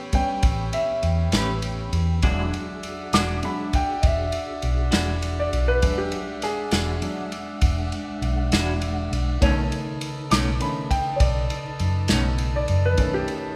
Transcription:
Already playing: B3 C#4 G4 B4 C#5 G5 B5
0.13 G3 B3 C#4 G5, kick, ride
0.43 A1, kick, ride
0.73 E5, ride
1.03 E2, ride
1.32 A1 A3 C#4 G4 B4, snare, ride
1.62 ride
1.93 E2, ride
2.22 E1 E3 F#3 G#3 D4 F#4 G#4 D5 E5 F#5, kick, ride
2.53 ride
2.83 ride
3.13 E1 E3 G#3 D4 F#4 D6, snare, ride
3.43 F#3 G#3 D4 B5, ride
3.73 G5, kick, ride
4.02 E1 D#5, kick, ride
4.07 E5
4.32 ride
4.62 B1, ride
4.91 E1 E3 G#3 D4 F#4, snare, ride
5.22 ride
5.40 D5
5.53 B1, ride
5.68 B4
5.82 E1 F#3 G#3 D4 F#5, kick, ride
5.98 G4
6.12 ride
6.42 G#4, snare, ride
6.71 E1 E3 G#3 D4 F#4, snare, ride
7.02 F#3 G#3 D4, ride
7.32 ride
7.61 E1, kick, ride
7.92 ride
8.22 B1, ride
8.52 E1 E3 G#3 D4 F#4, snare, ride
8.82 ride
9.12 B1, ride
9.40 B1 B2 C#3 D#3 A3 C#4 D#4 A4 B4 C#5 A5, kick, ride
9.72 ride
10.01 ride
10.30 B1 B2 A3 C#4 D#4 D6, snare, ride
10.60 D#3 A3 C#4 B5, ride
10.91 G5, kick, ride
11.16 C#5, kick, ride
11.20 B1 D5
11.50 ride
11.79 F#2, ride
12.08 B1 B2 A3 C#4 D#4, snare, ride
12.38 ride
12.56 D5
12.68 F#2, ride
12.85 B4
12.97 B1 D#3 A3 C#4 E4 A#4 D5, kick, ride
13.14 G4
13.28 D#4 A4 C#5, ride

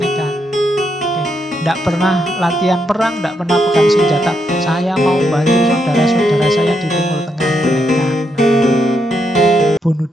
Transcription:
Already playing: C#3 C#5
0.03 F#4
0.53 G#4
0.78 F#4
1.01 F4
1.25 D#4
1.52 C#4
1.75 D#4
2.01 F4
2.26 F#4
2.50 F4
3.01 D#4
3.49 F4 G#4
3.74 G#3 D#4
3.99 F#3 F4
4.23 D#4
4.49 F3 C#4
4.96 C#3 C4
5.20 D#3
5.46 F3 A#3 C#5
5.70 C4
5.94 F#3 A#3
6.19 G#3
6.42 G#3 C5
6.67 F#3
6.90 F3 C#5
7.40 D#3 F#3 D#5
7.64 C3
7.89 D#3 C4
8.38 C#3 A#3 F#5
8.62 C3
9.11 F#3
9.35 F3 G#3 F5
9.60 D#3

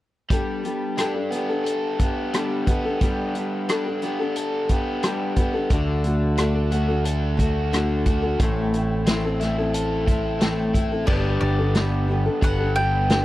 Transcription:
0.30 G3 B3 D4 G4 A4, kick, closed hi-hat
0.63 B3 D4 G4 A4, closed hi-hat
0.97 G3 B3 D4 G4 A4, cross-stick, closed hi-hat
1.14 D4 G4 A4
1.32 B3 D4 G4 A4, closed hi-hat
1.49 G4 A4
1.53 D4
1.64 A4, closed hi-hat
1.99 B3 D4 G4, kick, closed hi-hat
2.04 A4
2.33 G3 B3 D4 G4 A4, cross-stick, closed hi-hat
2.67 B3 D4 G4 A4, kick, closed hi-hat
2.85 D4 G4 A4
3.01 G3 B3 D4 G4 A4, kick, closed hi-hat
3.35 B3 D4 G4 A4, closed hi-hat
3.69 G3 B3 D4 G4 A4, cross-stick, closed hi-hat
3.86 D4 G4 A4
4.02 B3 D4 G4 A4, closed hi-hat
4.19 D4 G4 A4
4.36 A4, closed hi-hat
4.69 B3 D4 G4 A4, kick, closed hi-hat
5.03 G3 B3 D4 G4 A4, cross-stick, closed hi-hat
5.36 B3 D4 G4 A4, kick, closed hi-hat
5.54 D4 G4 A4
5.70 D2 D3 A3 D4 F#4 A4, kick, closed hi-hat
6.04 A3 D4 F#4 A4, closed hi-hat
6.37 D3 A3 D4 F#4 A4, cross-stick, closed hi-hat
6.55 D4 F#4 A4
6.71 A3 D4 F#4 A4, closed hi-hat
6.88 D4 F#4 A4
7.05 A4, closed hi-hat
7.37 A3 D4 F#4 A4, kick, closed hi-hat
7.72 D3 A3 D4 F#4 A4, cross-stick, closed hi-hat
8.06 A3 D4 F#4 A4, kick, closed hi-hat
8.22 D4 F#4 A4
8.40 A1 A2 E3 A3 C4 E4 A4, kick, closed hi-hat
8.73 A3 C4 E4 A4, closed hi-hat
9.06 A2 E3 A3 C4 E4, snare, closed hi-hat
9.11 A4
9.25 A3 C4 E4 A4
9.40 A3 C4 E4 A4, snare, closed hi-hat
9.58 A3 C4 E4 A4
9.74 A4, closed hi-hat
10.08 A3 C4 E4 A4, kick, closed hi-hat
10.41 A2 E3 A3 C4 E4 A4, snare, closed hi-hat
10.74 A3 C4 E4 A4, kick, closed hi-hat
10.92 A3 C4 E4 A4
11.07 G1 G3 B3 D4 G4 A4 B4 D5, kick, crash
11.41 G1 D5
11.59 D4 G4 A4
11.75 G3 B3 D4 G4 A4, snare, closed hi-hat
12.08 B3 D4 G4 A4
12.26 D4 G4 A4
12.41 G1 G3 B3 D4 B4 F#5, kick, closed hi-hat
12.59 D4 G4 A4
12.76 B3 D4 G4 A4 G5
13.10 G3 B3 D4 G4 A4, snare, closed hi-hat

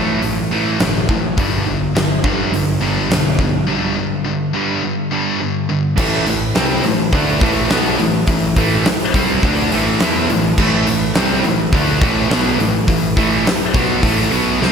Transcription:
Already playing: A1 A2 E3 A3
0.22 A1 A2 E3, open hi-hat
0.51 A1 A2 E3 A3
0.80 G1 A2 E3, snare, open hi-hat
1.09 A1 A2 E3, kick
1.37 G1 G2 D3 G3, kick, open hi-hat
1.67 G2 D3
1.94 G1 G2 D3, snare, open hi-hat
2.24 G1 G2 D3 G3, kick
2.52 G1 G2 D3, open hi-hat
2.80 G1 G2 D3 G3
3.09 B1 G2 D3, snare, open hi-hat
3.39 G2 D3, kick
3.67 G2 D3 G3
3.96 G2 D3
4.24 G2 D3
4.53 G2 D3 G3
4.83 G2 D3
5.11 G2 D3 G3
5.41 G2 D3
5.69 G2 D3
5.96 A1 A2 E3 A3 E4 B4, kick, crash
6.26 A1 A2 E3, open hi-hat
6.55 C2 C3 G3 C4, snare, open hi-hat
6.83 A1 A2 E3, open hi-hat
7.13 D2 D3 A3 D4, kick, open hi-hat
7.41 A1 A2 E3 A3, kick, open hi-hat
7.70 B1 B2 F#3 B3, snare, open hi-hat
7.99 A1 A2 E3, open hi-hat
8.27 A1 A2 E3, kick, open hi-hat
8.56 A1 A2 E3 A3, kick, open hi-hat
8.85 muted distorted electric guitar stroke, muted overdriven electric guitar stroke, snare, open hi-hat
9.14 C2 C3 G3 C4, kick, open hi-hat
9.43 D2 D3 A3 D4, kick, open hi-hat
9.72 A1 A2 E3 A3, open hi-hat
10.00 E2 E3 B3 E4, snare, open hi-hat
10.30 A1 A2 E3, open hi-hat
10.58 A1 A2 E3 A3, kick, crash
10.87 A1 A2 E3, open hi-hat
11.15 C2 C3 G3 C4, snare, open hi-hat
11.44 A1 A2 E3, open hi-hat
11.73 D2 D3 A3 D4, kick, open hi-hat
12.01 A1 A2 E3 A3, kick, open hi-hat
12.30 B1 B2 F#3 B3, snare, open hi-hat
12.59 A1 A2 E3, open hi-hat
12.88 A1 A2 E3, kick, open hi-hat
13.17 A1 A2 E3 A3, kick, open hi-hat
13.45 muted overdriven electric guitar stroke, muted distorted electric guitar stroke, muted picked electric bass stroke, snare, open hi-hat
13.74 B1 B2 F#3 B3, kick, open hi-hat
14.03 A1 A2 E3 A3, kick, open hi-hat
14.31 B1 B2 F#3 B3, open hi-hat
14.61 C2 C3 G3 C4, snare

